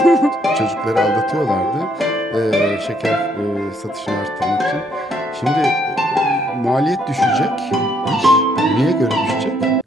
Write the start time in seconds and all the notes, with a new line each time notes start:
Already playing: D4 E4 G4 C5
0.24 D4 E4 C5
0.43 D4 E4 G4 C5 E5
0.76 D4 E4 C5
0.95 D4 E4 G4 C5
1.29 D4 E4 C5
1.47 D4 E4 G4 C5
1.80 D4 E4 C5
1.99 E4 F4 A4 C5 D5
2.31 E4 F4 C5
2.50 E4 F4 A4 C5 E5
2.84 E4 F4 C5
3.03 E4 F4 A4 C5 F5
3.37 E4 F4 C5
3.55 E4 F4 A4 C5
3.87 E4 F4 C5
4.06 D4 F#4 A4 C5 D5
4.40 D4 F#4 C5 F#5
4.58 D4 F#4 A4 C5 D5
4.91 D4 F#4 C5
5.02 C5
5.10 D4 F#4 A4 C5 E5
5.44 D4 F#4 C5 F#5
5.63 D4 F#4 A4 C5 G5
5.96 D4 F#4 C5 A5
6.15 D4 F4 G4 B4 G5
6.47 D4 F4 B4
6.65 D4 F4 G4 B4
6.99 D4 F4 B4
7.17 B3 D4 F4 G4 B4
7.22 D5
7.51 D4 F4 B4
7.70 D4 F4 G4 B4 B5
8.04 D4 F4 B4 A5
8.22 C4 E4 A4 B4 C6
8.55 C4 E4 B4 B5
8.74 C4 E4 A4 B4
9.08 C4 E4 F4 B4 A5
9.26 C4 E4 A4 B4 E5
9.60 C4 E4 B4 E5